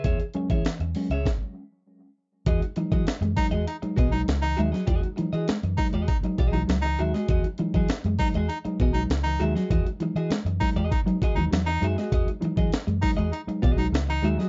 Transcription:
<<
  \new Staff \with { instrumentName = "Clean electric guitar" } { \time 4/4 \key e \major \tempo 4 = 99 <gis' cis'' e''>16 r8 <gis' cis'' e''>16 r8. <gis' cis'' e''>16 r2 | <fis' gis' dis''>16 r8 <fis' gis' dis''>16 r8. <fis' gis' dis''>16 r8 <fis' gis' dis''>16 r8. <fis' gis' e''>16 <fis' gis' dis''>16 | <fis' gis' dis''>16 r8 <fis' gis' dis''>16 r8. <fis' gis' dis''>16 r8 <fis' gis' dis''>16 r8. <fis' gis' e''>16 <fis' gis' dis''>16 | <fis' gis' dis''>16 r8 <fis' gis' dis''>16 r8. <fis' gis' dis''>16 r8 <fis' gis' dis''>16 r8. <fis' gis' e''>16 <fis' gis' dis''>16 |
<fis' gis' dis''>16 r8 <fis' gis' dis''>16 r8. <fis' gis' dis''>16 r8 <fis' gis' dis''>16 r8. <fis' gis' e''>16 <fis' gis' dis''>16 | <fis' gis' dis''>16 r8 <fis' gis' dis''>16 r8. <fis' gis' dis''>16 r8 <fis' gis' dis''>16 r8. <fis' gis' e''>16 <fis' gis' dis''>16 | }
  \new Staff \with { instrumentName = "Baritone saxophone" } { \time 4/4 \key e \major r1 | r4. dis'16 r16 dis'16 r8 dis'16 r16 dis'8 r16 | r4. dis'16 r16 dis'16 r8 dis'16 r16 dis'8 r16 | r4. dis'16 r16 dis'16 r8 dis'16 r16 dis'8 r16 |
r4. dis'16 r16 dis'16 r8 dis'16 r16 dis'8 r16 | r4. dis'16 r16 dis'16 r8 dis'16 r16 dis'8 r16 | }
  \new Staff \with { instrumentName = "Tine electric piano" } { \clef bass \time 4/4 \key e \major e16 r16 <fis gis cis'>16 r16 e16 r16 <fis gis cis'>16 <gis cis'>16 r2 | e16 <gis dis'>16 <fis gis dis'>16 r16 <gis dis'>16 e16 <fis gis dis'>16 r8 <fis gis dis'>16 e16 <fis gis dis'>16 <gis dis'>16 e16 <fis gis dis'>16 r16 | e16 <gis dis'>16 <fis gis dis'>16 r16 <gis dis'>16 e16 <fis gis dis'>16 r8 <fis gis dis'>16 e16 <fis gis dis'>16 <gis dis'>16 e16 <fis gis dis'>16 r16 | e16 <gis dis'>16 <fis gis dis'>16 r16 <gis dis'>16 e16 <fis gis dis'>16 r8 <fis gis dis'>16 e16 <fis gis dis'>16 <gis dis'>16 e16 <fis gis dis'>16 r16 |
e16 <gis dis'>16 <fis gis dis'>16 r16 <gis dis'>16 e16 <fis gis dis'>16 r8 <fis gis dis'>16 e16 <fis gis dis'>16 <gis dis'>16 e16 <fis gis dis'>16 r16 | e16 <gis dis'>16 <fis gis dis'>16 r16 <gis dis'>16 e16 <fis gis dis'>16 r8 <fis gis dis'>16 e16 <fis gis dis'>16 <gis dis'>16 e16 <fis gis dis'>16 r16 | }
  \new Staff \with { instrumentName = "Clean electric guitar" } { \clef bass \time 4/4 \key e \major r1 | r8 e16 fis16 r16 gis16 r16 gis16 r8 b16 r8. gis16 fis16 | e16 r16 e16 r16 gis16 r8 gis16 r16 fis16 r16 e16 fis16 r8 gis16 | r8 e16 fis16 r16 gis16 r16 gis16 r8 b16 r8. gis16 fis16 |
e16 r16 e16 r16 gis16 r8 gis16 r16 fis16 r16 e16 fis16 r8 gis16 | r8 e16 fis16 r16 gis16 r16 gis16 r8 b16 r8. gis16 fis16 | }
  \new Staff \with { instrumentName = "Fingered electric bass" } { \clef bass \time 4/4 \key e \major e,16 r8 e16 r16 e,16 r16 cis,16 r2 | e,16 r8 e16 r16 fis,16 r16 e,16 r8 b,,8 cis,8 dis,16 r16 | e,16 r8 e16 r16 fis,16 r16 e,16 r8 b,,8 cis,8 dis,16 r16 | e,16 r8 e16 r16 fis,16 r16 e,16 r8 b,,8 cis,8 dis,16 r16 |
e,16 r8 e16 r16 fis,16 r16 e,16 r8. dis,16 e,8 fis,16 r16 | e,16 r8 e16 r16 fis,16 r16 e,16 r8 b,,8 cis,8 dis,16 r16 | }
  \new DrumStaff \with { instrumentName = "Drums" } \drummode { \time 4/4 <hh bd>16 hh16 hh16 <hh bd>16 <hh sn>16 hh16 hho16 hh16 <bd sn>4 r4 | <hh bd>16 hh16 hh16 <hh bd>16 <hh sn>16 hh16 <hho bd>16 hh16 hh16 hh16 <hh bd>16 hh16 <hh sn>16 hh16 hh16 <hh sn>16 | <hh bd>16 hh16 hh16 hh16 <hh sn>16 hh16 <hho bd>16 hh16 <hh bd>16 hh16 <hh bd>16 hh16 <hh sn>16 hh16 hh16 <hh sn>16 | <hh bd>16 hh16 hh16 <hh bd>16 <hh sn>16 hh16 <hho bd>16 hh16 hh16 hh16 <hh bd>16 hh16 <hh sn>16 hh16 hh16 <hh sn>16 |
<hh bd>16 hh16 hh16 hh16 <hh sn>16 hh16 <hho bd>16 hh16 <hh bd>16 hh16 <hh bd>16 hh16 <hh sn>16 <hh sn>16 hh16 <hh sn>16 | <hh bd>16 hh16 hh16 <hh bd>16 <hh sn>16 hh16 <hho bd>16 hh16 hh16 hh16 <hh bd>16 hh16 <hh sn>16 hh16 hh16 <hh sn>16 | }
>>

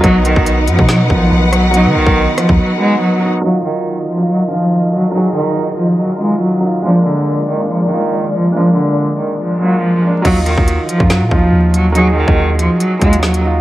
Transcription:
<<
  \new Staff \with { instrumentName = "String section" } { \time 4/4 \key ees \minor \tempo 4 = 141 << { <ees' fis''>1~ | <ees' fis''>1 | <ees ees''>1~ | <ees ees''>1 |
<aes d''>1~ | <aes d''>1 | r1 | r1 | } \\ { b'1~ | b'1 | <f' bes'>1~ | <f' bes'>1~ |
<f' bes'>1~ | <f' bes'>1 | r1 | r1 | } >> }
  \new Staff \with { instrumentName = "Grand piano" } { \time 4/4 \key ees \minor <fis b dis'>4. r16 <fis b dis'>8. <dis b dis'>4~ <dis b dis'>16 r16 | <fis b dis'>4.~ <fis b dis'>16 r8. <fis b dis'>8. r16 <fis b dis'>8 | <ges ees' f'>4. r16 <ges ees' f'>8. <f ees' f'>4~ <f ees' f'>16 r16 | <ges ees' aes'>4.~ <ges ees' aes'>16 r8. <ges ees' f'>8. r16 <ges ees' f'>8 |
<aes bes d'>4. r16 <aes bes d'>8. <aes bes f'>4~ <aes bes f'>16 r16 | <aes bes d'>4.~ <aes bes d'>16 r8. <aes bes f'>8. r16 <aes bes d'>8 | <ges ees' f'>4. r16 <ges ees' f'>8. <f ees' f'>4~ <f ees' f'>16 r16 | <ges ees' aes'>4.~ <ges ees' aes'>16 r8. <ges ees' f'>8. r16 <ges ees' f'>8 | }
  \new Staff \with { instrumentName = "Cello" } { \clef bass \time 4/4 \key ees \minor fis8 dis4 f8 fis8 f4 fis8 | fis8 dis4 f8 fis8 aes8 fis8 r8 | ges8 ees4 f8 ges8 f4 ges8 | ges8 ees4 f8 ges8 aes8 ges8 r8 |
f8 d4 ees8 f8 ees4 f8 | f8 d4 ees8 f8 ges8 f8 r8 | ges8 ees4 f8 ges8 f4 ges8 | ges8 ees4 f8 ges8 aes8 ges8 r8 | }
  \new Staff \with { instrumentName = "808-style bass" } { \clef bass \time 4/4 \key ees \minor b,,8. b,,8. fis,16 b,8. b,,8 b,,4~ | b,,16 dis16 b,,16 b,,8 r8 dis,16 r2 | r1 | r1 |
r1 | r1 | ees,8. ees,8 r8 ges,8 bes,16 ees,8 ees,4~ | ees,8. ees,4 r8. ees,4. | }
  \new DrumStaff \with { instrumentName = "Drums" } \drummode { \time 4/4 <hh bd>8 hh16 bd16 hh8 hh16 bd16 <hh sn>8 bd8 r8 <hh ss>8 | hh8. bd16 r8 <hh ss>16 bd16 r4 r4 | r4 r4 r4 r4 | r4 r4 r4 r4 |
r4 r4 r4 r4 | r4 r4 r4 r4 | <cymc hh bd>8 hh16 bd16 hh8 hh16 bd16 <hh sn>8 bd8 r8 hh8 | hh8. bd16 r8 hh8 hh8 <hh bd>16 hh16 sn16 hh8. | }
>>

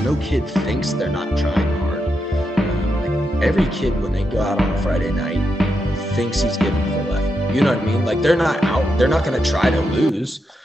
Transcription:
<<
  \new Staff \with { instrumentName = "String machine" } { \time 4/4 \key d \dorian \tempo 4 = 119 << { d''1 | c''1 | d''1~ | d''1~ |
d''1 | } \\ { <f' a'>1~ | <f' a'>1 | <g g' b'>1~ | <g g' b'>1 |
<f' a'>1 | } >> }
  \new Staff \with { instrumentName = "Soft synth lead" } { \time 4/4 \key d \dorian r1 | r1 | r1 | r1 |
f'8 r4 f'8 r4 e'8 r16 g'16 | }
  \new Staff \with { instrumentName = "Analog polysynth" } { \time 4/4 \key d \dorian r8 <a d' f' d''>8 r8 <a d' f' d''>4 <a d' f' d''>8 r8 <a d' f' d''>8 | r8 <a d' f' d''>8 r8 <a d' f' d''>4 <a d' f' d''>8 r8 <a d' f' d''>8 | r8 <b d' g' d''>8 r8 <b d' g' d''>4 <b d' g' d''>8 r8 <b d' g' d''>8 | r8 <b d' g' d''>8 r8 <b d' g' d''>4 <b d' g' d''>8 r8 <b d' g' f''>8 |
r8 <a d' f' d''>8 r8 <a d' f' d''>4 <a d' f' d''>8 r8 <a d' f' d''>8 | }
  \new Staff \with { instrumentName = "Analog synth bass" } { \clef bass \time 4/4 \key d \dorian d,16 r16 d,16 r16 d,16 d,16 d,16 r16 d,16 r16 d,16 r16 d,16 r16 d,16 r16 | d,16 r16 d,16 r16 a,,16 a,,16 a,,16 r16 d,16 r16 d,16 r16 d,,16 r16 d,,16 r16 | g,,16 r16 g,,16 r16 g,,16 g,,16 g,,16 r16 g,,16 r16 g,,16 r16 g,,16 r16 g,,16 r16 | g,,16 r16 g,,16 r16 d,16 d,16 d,16 r16 g,,16 r16 g,,16 r16 g,16 r16 g,16 r16 |
d,16 r16 d,16 r16 d,16 d,16 d,16 r16 d,16 r16 d,16 r16 d,16 r16 d,16 r16 | }
  \new DrumStaff \with { instrumentName = "Drums" } \drummode { \time 4/4 r4 sn4 r4 sn4 | r4 sn4 r8. sn16 sn4 | r4 sn4 r4 sn4 | r4 sn4 r8. sn16 sn4 |
r4 sn4 r4 sn4 | }
>>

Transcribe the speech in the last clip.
No kid thinks they're not trying hard. Um, like every kid when they go out on a Friday night thinks he's giving full effort. You know what I mean? Like they're not out, they're not going to try to lose.